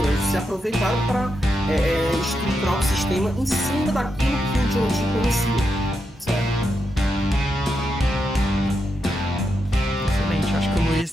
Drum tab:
HH |x-x-x-x-x-x-x---|x-x-x-x-x-x-x-x-|x-x-x-x-x-x-x-x-|x-x-x-x-x-x-x-x-|
TB |----x-------x---|----x-------x---|----x-------x---|----x-------x---|
SD |----o-------o-o-|----o-------o---|----o-------o---|----o-------o---|
FT |---------------o|----------------|----------------|----------------|
BD |o-------o-o-----|o-------o-o---o-|o-------o-o---o-|o-------o-o---o-|